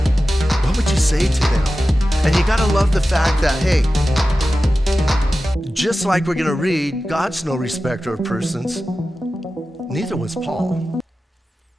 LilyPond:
<<
  \new Staff \with { instrumentName = "Synth arpeggio sound" } { \clef bass \time 4/4 \key e \minor \tempo 4 = 131 c16 r16 g16 ees16 d16 c16 r16 g16 ees16 d16 c16 r16 g16 ees16 d16 c16 | r16 g16 ees16 d16 c16 r16 g16 ees16 d16 c16 r16 g16 ees16 d16 c16 r16 | g16 ees16 d16 c16 r16 g16 ees16 d16 c16 r16 g16 ees16 d16 c16 r16 g16 | e16 r16 b16 g16 fis16 e16 r16 b16 g16 fis16 e16 r16 b16 g16 fis16 e16 |
r16 b16 g16 fis16 e16 r16 b16 g16 fis16 e16 r16 b16 g16 fis16 e16 r16 | b16 g16 fis16 e16 r16 b16 g16 fis16 e16 r16 b16 g16 fis16 e16 r16 b16 | }
  \new Staff \with { instrumentName = "Sub bass" } { \clef bass \time 4/4 \key e \minor r8 c,16 c,16 r16 c,16 c,16 c,16 r8 c,16 c,16 r16 c,16 r16 c,16 | r8 c,16 c,16 r16 c,16 c,16 c,16 r8 c,16 c,16 r16 c,16 r16 c,16 | r8 c,16 c,16 r16 c,16 c,16 c,16 r8 c,16 c,16 r16 c,16 r16 c,16 | r1 |
r1 | r1 | }
  \new DrumStaff \with { instrumentName = "Drums" } \drummode { \time 4/4 <hh bd>16 <hh toml>16 <hho cymr>16 hh16 <hc hh bd toml>16 hh16 <hho cymr>16 <hh toml>16 <hh bd>16 hh16 <hho cymr toml>32 hh32 hh16 <hc hh bd>16 <hh toml>16 <hho cymr>16 hho16 | <hh bd toml>16 hh16 <hho cymr>16 <hh toml>16 <hc hh bd>16 hh16 <hho cymr toml>16 hh16 <hh bd>16 <hh toml>16 <hho cymr>32 hh32 hh16 <hc hh bd toml>16 hh16 <hho cymr>16 <hh toml>16 | <hh bd>16 hh16 <hho cymr toml>16 hh16 <hc hh bd>16 <hh toml>16 <hc hho cymr>16 hh16 <hh bd toml>16 hh16 <hho cymr>32 hh32 <hh toml>16 <hc hh bd>16 hh16 <hho cymr toml>16 hho16 | cymc4 r4 r4 r4 |
r4 r4 r4 r4 | r4 r4 r4 r4 | }
>>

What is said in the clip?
What would you say to them? And you got to love the fact that, hey, just like we're going to read, God's no respecter of persons, neither was Paul.